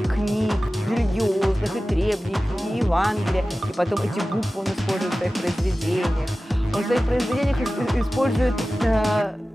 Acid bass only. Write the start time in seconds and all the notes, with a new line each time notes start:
0.04 G#3
0.28 G#2
0.39 G#2
0.63 G#2
0.74 G#2
0.86 G#3
1.09 G#2
1.20 G#2
1.43 G#2
1.55 G#2
1.66 G#3
1.89 G#2
2.01 G#2
2.24 G#2
2.35 G#2
2.47 G#3
2.70 G#2
2.81 G#2
3.04 G#2
3.16 G#2
3.27 G#3
3.50 G#2
3.62 G#2
3.86 G#2
3.97 G#2
4.09 G#3
4.32 G#2
4.43 G#2
4.66 G#2
4.78 G#2
4.89 G#3
5.12 G#2
5.24 G#2
5.47 G#2
5.70 G#2
5.81 G#2
5.93 G#3
6.16 G#2
6.27 G#2
6.50 G#2
6.63 G#2
6.74 G#3
6.97 G#2
7.09 G#2
7.32 G#2
7.43 G#2
7.55 G#3
7.78 G#2
7.89 G#2
8.12 G#2
8.24 G#2
8.35 G#3
8.58 G#2
8.70 G#2
8.93 G#2
9.04 G#2
9.16 G#3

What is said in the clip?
книг религиозных, и требники, и Евангелия, и потом эти буквы он использует в своих произведениях. Он в своих произведениях использует э,